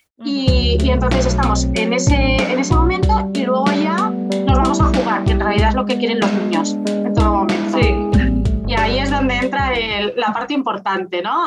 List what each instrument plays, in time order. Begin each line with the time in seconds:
0.47 fingered electric bass D2, tine electric piano F#3, kick, closed hi-hat
0.79 tine electric piano A3, closed hi-hat
0.98 fingered electric bass B1
1.11 tine electric piano F#3, snare, closed hi-hat
1.43 tine electric piano C4, closed hi-hat
1.76 tine electric piano F#3, closed hi-hat
2.07 fingered electric bass A1, tine electric piano D4, kick, closed hi-hat
2.39 snare, closed hi-hat
2.70 fingered electric bass B1, tine electric piano F#4, kick, closed hi-hat
3.03 tine electric piano G3, kick, closed hi-hat
3.35 tine electric piano A3, closed hi-hat
3.66 tine electric piano G3, snare, closed hi-hat
3.98 tine electric piano B3, closed hi-hat
4.30 tine electric piano G3, closed hi-hat
4.49 kick
4.62 tine electric piano E4, closed hi-hat
4.80 kick, snare
4.94 snare, closed hi-hat
5.26 tine electric piano G4, kick, closed hi-hat
5.58 tine electric piano G#3, kick, closed hi-hat
5.90 tine electric piano B3, closed hi-hat
6.22 tine electric piano G#3, snare, closed hi-hat
6.53 tine electric piano D4, closed hi-hat
6.85 tine electric piano G#3, closed hi-hat
7.17 tine electric piano E4, kick, closed hi-hat
7.49 snare, closed hi-hat
7.82 tine electric piano G#4, kick, closed hi-hat
8.13 fingered electric bass A1, tine electric piano G3, kick, closed hi-hat
8.45 tine electric piano A3, kick, closed hi-hat
8.64 fingered electric bass G1
8.77 tine electric piano G3, snare, closed hi-hat
9.08 tine electric piano C4, snare, closed hi-hat
9.41 tine electric piano G3, closed hi-hat
9.59 kick
9.73 fingered electric bass E1, tine electric piano E4, closed hi-hat
9.91 kick, snare
10.04 snare, closed hi-hat
10.37 fingered electric bass G1, tine electric piano G4, kick, closed hi-hat